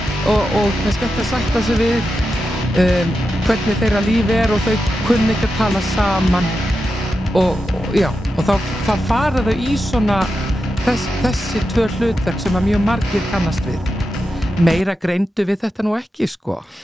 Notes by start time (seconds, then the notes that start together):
0.07 G1 G2 D3 G3, kick, china
0.35 B0 B1 F#2, kick
0.47 C1 C2 G2
0.62 B0 B1 F#2 B2, china
0.91 E1 E2 B2 E3, kick
1.19 B0 B1 F#2 B2, snare, china
1.48 D1 D2 A2 D3, kick
1.76 F#1 F#2 C#3, kick, china
1.91 A1 A2 E3
2.04 B0 B1 F#2
2.18 D1 D2 A2, kick
2.33 B0 B1 F#2 B2, kick, china
2.61 B0 B1 F#2
2.76 B0 B1 F#2
2.89 F1 F2 C3, kick, china
3.04 B0 B1 F#2
3.15 B0 B1 F#2
3.20 B1 F#2
3.29 B0 B1
3.33 B1 F#2
3.42 B0 B1 B2, kick, china
3.46 B1 F#2 B2, snare
3.73 B0 B1 F#2
3.88 D1 D2 A2, kick
4.00 B0 B1 F#2, china
4.04 B1 F#2
4.16 B0 B1 F#2
4.29 B0 B1 F#2
4.44 B0 B1 F#2, kick
4.58 G1 G2 D3 G3, kick, china
4.87 B0 B1 F#2, kick
4.99 C1 C2 G2
5.14 B0 B1 F#2 B2, china
5.43 E1 E2 B2 E3, kick
5.70 B0 B1 F#2 B2, snare, china
5.99 D1 D2 A2 D3, kick
6.27 F#1 F#2 C#3, kick, china
6.41 A1 A2 E3
6.57 B0 B1 F#2
6.70 D1 D2 A2, kick
6.84 B0 B1 F#2 B2, kick, open hi-hat
7.12 B0 B1 F#2, kick
7.26 B1 F#2, kick
7.40 B0 B1 F#2, open hi-hat
7.68 B0 B1 F#2, kick
7.84 B1 F#2
7.97 B0 B1 F#2, snare, open hi-hat
8.25 B0 B1 F#2, kick
8.39 B1 F#2
8.52 B0 B1 F#2 B2, kick, open hi-hat
8.80 B0 B1 F#2 B2
8.95 B1 F#2
9.09 B0 B1 F#2, kick, open hi-hat
9.37 B0 B1 F#2, kick
9.51 B1 F#2, kick
9.65 B0 B1 F#2, open hi-hat
9.93 B0 B1 F#2, kick
10.07 B1 F#2
10.20 C1 C2 G2 C3, snare, open hi-hat
10.49 C1 C2 G2, kick
10.63 C2 G2
10.77 F#1 F#2 C#3 F#3, kick, open hi-hat
11.05 F#1 F#2 C#3 F#3
11.20 F#2 C#3
11.33 B0 B1 F#2 B2, kick, open hi-hat
11.61 B0 B1 F#2, kick
11.74 B1 F#2, kick
11.88 B0 B1 F#2, open hi-hat
12.17 B0 B1 F#2, kick
12.31 B1 F#2
12.45 B0 B1 F#2, snare, open hi-hat
12.74 B0 B1 F#2, kick
12.87 B1 F#2
13.01 B0 B1 F#2 B2, kick, open hi-hat
13.29 B0 B1 F#2 B2
13.43 B1 F#2
13.57 B0 B1 F#2, kick, open hi-hat
13.86 B0 B1 F#2, kick
14.00 B1 F#2, kick
14.14 B0 B1 F#2, open hi-hat
14.42 B0 B1 F#2, kick
14.57 B1 F#2
14.70 B0 B1 F#2, snare, open hi-hat